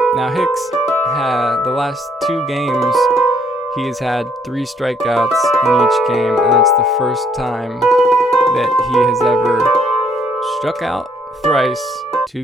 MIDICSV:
0, 0, Header, 1, 2, 480
1, 0, Start_track
1, 0, Tempo, 500000
1, 11781, End_track
2, 0, Start_track
2, 0, Title_t, "Santur"
2, 0, Program_c, 0, 15
2, 0, Note_on_c, 0, 69, 45
2, 0, Note_on_c, 0, 71, 66
2, 359, Note_on_c, 0, 72, 63
2, 416, Note_off_c, 0, 71, 0
2, 701, Note_on_c, 0, 74, 72
2, 845, Note_on_c, 0, 76, 67
2, 1712, Note_off_c, 0, 69, 0
2, 2124, Note_off_c, 0, 74, 0
2, 2128, Note_on_c, 0, 74, 72
2, 2569, Note_off_c, 0, 72, 0
2, 2573, Note_on_c, 0, 72, 62
2, 2627, Note_off_c, 0, 74, 0
2, 2631, Note_on_c, 0, 74, 56
2, 2703, Note_off_c, 0, 72, 0
2, 2707, Note_on_c, 0, 72, 80
2, 2828, Note_on_c, 0, 71, 69
2, 2885, Note_off_c, 0, 72, 0
2, 2975, Note_off_c, 0, 71, 0
2, 2979, Note_on_c, 0, 71, 48
2, 3039, Note_on_c, 0, 72, 62
2, 3049, Note_off_c, 0, 76, 0
2, 3096, Note_off_c, 0, 71, 0
2, 4797, Note_off_c, 0, 74, 0
2, 4801, Note_on_c, 0, 74, 71
2, 4955, Note_off_c, 0, 72, 0
2, 4958, Note_on_c, 0, 72, 72
2, 5099, Note_on_c, 0, 76, 83
2, 5216, Note_off_c, 0, 74, 0
2, 5219, Note_on_c, 0, 74, 77
2, 5311, Note_off_c, 0, 72, 0
2, 5315, Note_on_c, 0, 72, 78
2, 5429, Note_on_c, 0, 71, 74
2, 5486, Note_off_c, 0, 72, 0
2, 5562, Note_on_c, 0, 69, 65
2, 5891, Note_off_c, 0, 69, 0
2, 5894, Note_on_c, 0, 69, 58
2, 6118, Note_on_c, 0, 68, 60
2, 6176, Note_off_c, 0, 69, 0
2, 6254, Note_on_c, 0, 69, 68
2, 6312, Note_off_c, 0, 68, 0
2, 7303, Note_off_c, 0, 76, 0
2, 7502, Note_off_c, 0, 71, 0
2, 7506, Note_on_c, 0, 71, 86
2, 7585, Note_off_c, 0, 74, 0
2, 7592, Note_off_c, 0, 71, 0
2, 7596, Note_on_c, 0, 71, 61
2, 7660, Note_off_c, 0, 71, 0
2, 7664, Note_on_c, 0, 71, 58
2, 7724, Note_off_c, 0, 71, 0
2, 7728, Note_on_c, 0, 71, 55
2, 7789, Note_off_c, 0, 71, 0
2, 7792, Note_on_c, 0, 71, 64
2, 7870, Note_off_c, 0, 71, 0
2, 7874, Note_on_c, 0, 71, 52
2, 7994, Note_on_c, 0, 72, 91
2, 8051, Note_off_c, 0, 71, 0
2, 8065, Note_off_c, 0, 72, 0
2, 8069, Note_on_c, 0, 72, 58
2, 8125, Note_off_c, 0, 72, 0
2, 8129, Note_on_c, 0, 72, 66
2, 8215, Note_off_c, 0, 72, 0
2, 8219, Note_on_c, 0, 72, 58
2, 8287, Note_off_c, 0, 72, 0
2, 8291, Note_on_c, 0, 72, 65
2, 8362, Note_off_c, 0, 72, 0
2, 8365, Note_on_c, 0, 72, 52
2, 8431, Note_off_c, 0, 72, 0
2, 8435, Note_on_c, 0, 72, 63
2, 8580, Note_on_c, 0, 71, 74
2, 8638, Note_off_c, 0, 72, 0
2, 8834, Note_off_c, 0, 69, 0
2, 8838, Note_on_c, 0, 69, 75
2, 9070, Note_off_c, 0, 71, 0
2, 9074, Note_on_c, 0, 71, 65
2, 9215, Note_on_c, 0, 72, 79
2, 9267, Note_on_c, 0, 74, 73
2, 9272, Note_off_c, 0, 71, 0
2, 9353, Note_off_c, 0, 72, 0
2, 9357, Note_on_c, 0, 72, 68
2, 10978, Note_off_c, 0, 74, 0
2, 10982, Note_on_c, 0, 74, 88
2, 11643, Note_off_c, 0, 72, 0
2, 11647, Note_on_c, 0, 72, 70
2, 11649, Note_off_c, 0, 69, 0
2, 11781, Note_off_c, 0, 72, 0
2, 11781, Note_off_c, 0, 74, 0
2, 11781, End_track
0, 0, End_of_file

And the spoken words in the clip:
Now Hicks had the last two games he has had three strikeouts in each game, and that's the first time that he has ever struck out thrice, two